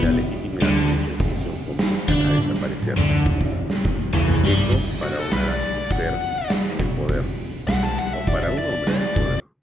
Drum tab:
CC |----------------|----------------|x---------------|----------------|
HH |o---o---o---o---|----------------|----o---o---o---|o---o---o---o---|
SD |----o-------o---|-o-------o----o-|----o-------o---|----o-------o---|
T1 |----------------|o--o------------|----------------|----------------|
T2 |----------------|----o-----------|----------------|----------------|
FT |----------------|------------oo-o|----------------|----------------|
BD |o-------o-----o-|------oo--o-----|o-------o-----o-|o-------o-----o-|